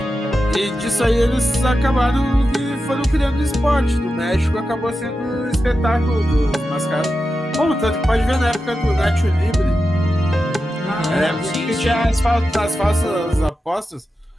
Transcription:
0.00 1.00 C3 medium
0.00 0.99 C#3 medium
0.00 1.00 F3 medium
0.00 1.00 G#3 medium
0.00 1.03 G#3 medium
0.00 0.32 D#4 medium
0.00 1.04 D#4 medium
0.00 5.50 D#4 medium
0.00 0.53 F4 medium
0.00 5.50 G#4 medium
0.00 1.36 C5 medium
0.00 0.23 C#5 medium
0.00 1.01 D#5 medium
0.00 1.00 F5 medium
0.24 0.33 C#5 medium
0.33 0.51 G#1 medium
0.33 0.82 D#4 medium
0.33 1.06 C5 loud
0.53 2.53 F4 medium
0.53 cross-stick loud
0.53 closed hi-hat medium
0.83 1.16 D#4 medium
1.02 1.48 A#1 loud
1.02 4.99 A#2 medium
1.02 5.00 F3 medium
1.02 5.00 G#3 medium
1.02 1.53 A#3 medium
1.02 5.00 A#3 medium
1.02 5.01 C#4 medium
1.02 5.50 A#4 medium
1.02 4.50 C#5 medium
1.02 5.50 G#5 medium
1.02 kick loud
1.33 1.82 C#4 medium
1.54 2.23 A#1 loud
1.54 3.54 A#3 medium
1.54 closed hi-hat medium
1.83 2.32 C#4 medium
2.33 2.83 C#4 medium
2.33 kick medium
2.54 4.53 G#4 medium
2.54 cross-stick loud
2.54 closed hi-hat medium
2.83 3.32 C#4 medium
3.04 3.48 C#2 medium
3.04 kick medium
3.04 closed hi-hat medium
3.33 3.82 C#4 medium
3.54 3.98 C2 medium
3.54 7.04 A#3 medium
3.54 closed hi-hat medium
3.83 4.33 C#4 medium
4.33 4.52 D#2 medium
4.33 4.82 C#4 medium
4.54 5.66 G#4 medium
4.83 5.32 C#4 medium
5.04 5.65 C5 medium
5.33 7.54 C#4 medium
5.52 6.42 D#2 loud
5.52 9.49 D#3 medium
5.52 9.54 D#3 medium
5.52 9.50 F#3 medium
5.52 9.50 A#3 medium
5.52 9.50 C#4 medium
5.52 9.50 F#4 medium
5.52 9.51 F#4 medium
5.52 9.50 A#4 medium
5.52 9.50 D#5 medium
5.52 7.52 C#6 medium
5.52 kick loud
5.52 closed hi-hat medium
6.04 7.03 F#4 medium
6.33 kick medium
6.54 8.04 A#4 medium
6.54 7.05 C#5 medium
6.54 cross-stick loud
6.54 closed hi-hat medium
7.04 9.03 F#4 medium
7.04 7.52 D#5 medium
7.04 closed hi-hat medium
7.53 8.53 C#4 medium
7.53 8.00 D#5 medium
7.53 9.52 C6 loud
7.53 closed hi-hat medium
7.83 7.92 D#2 soft
8.04 8.48 D#2 medium
8.04 8.33 G#4 medium
8.04 9.01 F#5 loud
8.04 kick medium
8.33 9.66 A#4 medium
8.53 9.66 C#4 medium
8.53 cross-stick loud
8.53 closed hi-hat medium
8.83 9.02 C#2 medium
8.98 9.04 E5 medium
9.03 9.48 E2 medium
9.03 9.66 F#4 medium
9.03 9.15 F5 loud
9.53 10.42 F2 loud
9.53 13.49 D#3 medium
9.53 13.49 F3 medium
9.53 13.49 A3 medium
9.53 13.49 C4 medium
9.53 12.51 F4 medium
9.53 13.49 A4 medium
9.53 10.35 D#5 medium
9.53 13.49 D#5 medium
9.53 13.49 F5 medium
9.53 13.49 C6 medium
9.53 kick loud
9.53 closed hi-hat medium
10.04 11.04 D#4 medium
10.33 12.29 C5 medium
10.54 12.03 A4 medium
10.54 cross-stick loud
10.54 closed hi-hat medium
11.04 13.04 D#4 medium
11.04 closed hi-hat medium
11.54 12.53 C4 medium
11.54 closed hi-hat medium
11.83 11.92 D#2 soft
12.04 12.48 D#2 medium
12.04 13.49 A4 medium
12.04 kick medium
12.54 12.66 D#2 soft
12.54 13.49 C4 medium
12.54 13.02 D#4 medium
12.54 13.02 A4 medium
12.54 13.01 D#5 medium
12.54 cross-stick loud
12.54 closed hi-hat medium
12.83 13.02 D#2 medium
13.04 13.49 D#4 medium
13.04 13.32 F4 medium
13.04 13.32 C5 medium
13.04 13.49 F5 medium
13.33 13.49 F2 medium
13.33 13.49 D#4 medium
13.33 13.49 A4 medium
13.33 kick medium

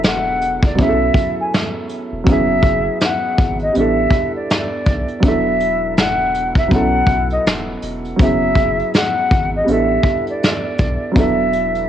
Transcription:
0.00 0.80 E1 loud
0.00 0.74 F#3 medium
0.00 0.75 B3 medium
0.00 0.76 D4 medium
0.00 0.77 E4 medium
0.00 0.81 A4 medium
0.00 closed hi-hat medium
0.04 0.61 F#5 medium
0.04 snare loud
0.41 closed hi-hat medium
0.62 0.79 D5 medium
0.62 kick loud
0.62 closed hi-hat soft
0.75 1.10 B1 loud
0.75 2.22 F#3 medium
0.75 2.23 B3 medium
0.75 2.24 C#4 medium
0.75 kick medium
0.75 closed hi-hat medium
0.81 2.25 E4 medium
0.81 0.88 G#4 medium
0.81 1.35 E5 medium
0.89 2.29 A4 medium
1.14 kick loud
1.14 closed hi-hat medium
1.40 1.53 G#5 medium
1.53 snare loud
1.53 closed hi-hat medium
1.89 closed hi-hat medium
2.12 2.28 E1 loud
2.24 2.89 F#1 loud
2.24 3.71 F#3 medium
2.24 3.72 B3 medium
2.24 3.73 C#4 medium
2.24 kick loud
2.24 closed hi-hat medium
2.29 3.73 E4 medium
2.29 3.74 G#4 medium
2.29 2.99 E5 loud
2.63 kick medium
2.63 closed hi-hat medium
3.00 3.58 F#5 loud
3.00 snare loud
3.00 closed hi-hat medium
3.38 3.69 G#1 medium
3.38 kick loud
3.38 closed hi-hat medium
3.59 3.75 D#5 medium
3.59 closed hi-hat soft
3.73 4.07 A1 loud
3.73 5.19 G3 medium
3.73 5.20 B3 medium
3.73 5.21 D4 medium
3.73 closed hi-hat medium
3.77 5.22 E4 medium
3.77 5.23 A4 medium
3.77 4.31 E5 medium
4.11 kick medium
4.11 closed hi-hat medium
4.35 5.27 D5 medium
4.50 snare loud
4.50 closed hi-hat medium
4.86 5.05 B1 medium
4.86 kick medium
4.86 closed hi-hat medium
5.08 closed hi-hat soft
5.20 6.68 E1 loud
5.20 6.67 F#3 medium
5.20 6.68 B3 medium
5.20 6.69 D4 medium
5.20 kick loud
5.20 closed hi-hat loud
5.25 6.70 E4 medium
5.25 6.71 A4 medium
5.25 5.94 E5 loud
5.60 closed hi-hat medium
5.97 6.53 F#5 medium
5.97 snare loud
5.97 closed hi-hat medium
6.35 closed hi-hat medium
6.55 6.74 E5 medium
6.55 kick loud
6.55 closed hi-hat soft
6.68 7.03 B1 loud
6.68 8.15 F#3 medium
6.68 8.16 B3 medium
6.68 8.17 C#4 medium
6.68 kick medium
6.68 closed hi-hat medium
6.73 8.18 E4 medium
6.73 8.19 A4 medium
6.73 7.27 F#5 medium
7.07 7.39 B1 medium
7.07 kick medium
7.07 closed hi-hat medium
7.30 7.45 D#5 medium
7.30 closed hi-hat soft
7.45 7.76 D#1 medium
7.45 snare loud
7.45 closed hi-hat medium
7.82 8.13 E1 medium
7.82 closed hi-hat medium
8.05 closed hi-hat soft
8.17 8.82 F#1 loud
8.17 9.63 F#3 medium
8.17 9.64 B3 medium
8.17 9.65 C#4 medium
8.17 kick loud
8.17 closed hi-hat medium
8.22 9.66 E4 medium
8.22 9.67 G#4 medium
8.22 8.91 E5 loud
8.55 kick medium
8.55 closed hi-hat medium
8.79 closed hi-hat soft
8.94 9.50 F#5 medium
8.94 snare loud
8.94 closed hi-hat medium
9.31 9.62 G#1 medium
9.31 kick loud
9.31 closed hi-hat medium
9.56 9.68 D#5 medium
9.64 9.99 A1 loud
9.64 11.11 G3 medium
9.64 11.12 B3 medium
9.64 11.13 D4 medium
9.64 closed hi-hat medium
9.69 11.14 E4 medium
9.69 11.15 A4 medium
9.69 10.25 E5 medium
10.03 kick medium
10.03 closed hi-hat medium
10.27 11.13 D5 medium
10.27 closed hi-hat soft
10.43 snare loud
10.43 closed hi-hat medium
10.78 10.97 B1 medium
10.78 kick medium
10.78 closed hi-hat medium
11.12 11.88 F#3 medium
11.12 11.88 B3 medium
11.12 11.88 D4 medium
11.16 11.88 E1 loud
11.16 11.88 E4 medium
11.16 11.88 A4 medium
11.16 11.87 E5 medium
11.16 kick loud
11.16 closed hi-hat medium
11.53 closed hi-hat medium
11.75 closed hi-hat soft

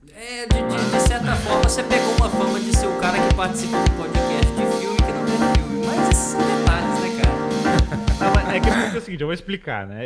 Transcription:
0.50 0.89 F3 medium
0.50 0.89 A#3 medium
0.50 8.74 A#3 medium
0.50 0.89 C4 medium
0.50 0.89 D4 medium
0.50 0.90 G4 medium
0.50 8.74 A#4 medium
0.50 kick loud
0.77 open hi-hat medium
0.77 high conga medium
0.92 1.02 F3 medium
0.92 1.02 A#3 medium
0.92 1.02 C4 medium
0.92 1.02 D4 medium
0.92 1.03 G4 medium
0.92 low conga medium
1.06 kick loud
1.21 high conga medium
1.34 open hi-hat medium
1.34 low conga medium
1.48 1.87 F3 medium
1.48 1.87 A#3 medium
1.48 1.87 C4 medium
1.48 1.87 D4 medium
1.48 1.87 G4 medium
1.63 kick loud
1.90 2.29 F3 medium
1.90 2.29 A#3 medium
1.90 2.29 C4 medium
1.90 2.30 D4 medium
1.90 2.30 G4 medium
1.90 open hi-hat loud
2.18 kick loud
2.32 2.48 F3 medium
2.32 2.48 A#3 medium
2.32 2.48 C4 medium
2.32 2.48 D4 medium
2.32 2.48 G4 medium
2.32 high conga medium
2.47 open hi-hat medium
2.74 3.13 F3 medium
2.74 3.13 A#3 medium
2.74 3.13 C4 medium
2.74 3.14 D4 medium
2.74 3.14 G4 medium
2.74 kick loud
3.03 open hi-hat medium
3.03 high conga medium
3.17 3.26 F3 medium
3.17 3.27 A#3 medium
3.17 3.27 C4 medium
3.17 3.27 D4 medium
3.17 3.27 G4 loud
3.17 low conga medium
3.31 kick loud
3.45 high conga medium
3.45 low conga medium
3.59 open hi-hat medium
3.59 low conga medium
3.73 4.11 F3 medium
3.73 4.11 A#3 medium
3.73 4.11 C4 medium
3.73 4.12 D4 medium
3.73 4.12 G4 medium
3.86 kick loud
4.14 4.53 F3 medium
4.14 4.54 A#3 medium
4.14 4.54 C4 medium
4.14 4.54 D4 medium
4.14 4.54 G4 medium
4.14 kick medium
4.14 open hi-hat loud
4.43 kick loud
4.57 4.72 F3 medium
4.57 4.73 A#3 medium
4.57 4.73 C4 medium
4.57 4.73 D4 medium
4.57 4.73 G4 medium
4.57 high conga medium
4.71 open hi-hat medium
4.98 5.38 D#3 medium
4.98 5.38 A#3 medium
4.98 5.38 C4 medium
4.98 5.38 D4 medium
4.98 5.38 G4 medium
4.98 kick loud
5.27 open hi-hat medium
5.27 high conga medium
5.41 5.51 D#3 medium
5.41 5.51 A#3 medium
5.41 5.51 C4 medium
5.41 5.51 D4 medium
5.41 5.51 G4 loud
5.41 low conga medium
5.55 kick loud
5.69 high conga medium
5.83 open hi-hat medium
5.83 low conga medium
5.97 6.36 D#3 medium
5.97 6.36 A#3 medium
5.97 6.36 C4 medium
5.97 6.36 D4 medium
5.97 6.36 G4 medium
6.11 kick loud
6.39 6.78 D#3 medium
6.39 6.78 A#3 medium
6.39 6.78 C4 medium
6.39 6.78 D4 medium
6.39 6.78 G4 medium
6.39 open hi-hat loud
6.67 kick loud
6.81 6.97 D#3 medium
6.81 6.97 A#3 medium
6.81 6.97 C4 medium
6.81 6.97 D4 medium
6.81 6.97 G4 medium
6.81 high conga medium
6.95 open hi-hat medium
7.23 7.62 D#3 medium
7.23 7.62 A#3 medium
7.23 7.62 C4 medium
7.23 7.62 D4 medium
7.23 7.62 G4 medium
7.23 kick loud
7.51 open hi-hat loud
7.51 high conga medium
7.65 7.75 D#3 medium
7.65 7.75 A#3 medium
7.65 7.75 C4 medium
7.65 7.75 D4 medium
7.65 7.75 G4 loud
7.65 low conga medium
7.79 kick loud
7.93 high conga medium
7.93 low conga medium
8.06 kick medium
8.06 open hi-hat medium
8.06 low conga medium
8.21 8.60 D#3 medium
8.21 8.60 A#3 medium
8.21 8.60 C4 medium
8.21 8.60 D4 medium
8.21 8.60 G4 medium
8.35 kick loud
8.63 8.73 D#3 medium
8.63 8.73 A#3 medium
8.63 8.73 C4 medium
8.63 8.73 D4 medium
8.63 8.74 G4 medium
8.63 kick medium
8.63 open hi-hat loud

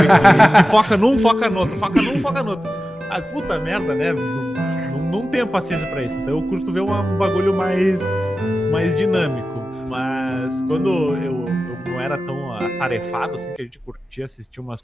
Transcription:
0.00 1.11 F3 medium
0.00 2.26 F4 medium
0.00 0.66 A4 medium
1.12 1.50 A3 soft
1.50 1.88 G3 medium
1.89 2.27 F3 medium
2.28 4.52 E3 medium
2.65 3.80 D5 medium
3.01 3.38 C5 medium
3.39 3.78 B4 medium
3.43 5.71 C4 soft
3.78 4.16 A4 medium
4.17 4.55 B4 medium
4.55 6.82 E3 medium
4.55 6.47 C5 medium
4.97 5.71 G4 soft
5.34 6.09 E4 soft
5.71 6.92 C4 medium
5.71 6.86 E5 medium
6.10 6.82 E4 soft
6.87 8.00 G2 medium
6.87 9.12 G4 medium
6.87 7.22 D5 medium
7.23 7.51 D5 medium
7.53 8.38 D5 medium
7.60 8.00 C5 medium
8.00 8.38 G2 medium
8.00 8.37 B4 loud
8.37 8.77 A2 medium
8.37 8.73 A4 medium
8.74 9.14 A4 medium
8.78 9.16 B2 medium
9.14 10.30 C3 medium
9.14 11.44 E4 medium
9.93 11.41 C4 soft
10.32 10.69 C3 soft
10.69 11.07 D3 medium
11.08 11.46 E3 medium
11.46 13.56 F3 medium
11.86 12.59 F4 medium
12.60 13.56 F4 medium
12.60 13.56 C5 loud
12.99 13.36 A4 soft
13.37 13.56 A4 soft

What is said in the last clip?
Que foca num, foca no outro, foca num, foca no outro. Ah, puta merda, né? Não, não, não tenho paciência para isso. Então eu curto ver uma, um bagulho mais, mais dinâmico. Mas quando eu, eu não era tão atarefado assim, que a gente curtia assistir umas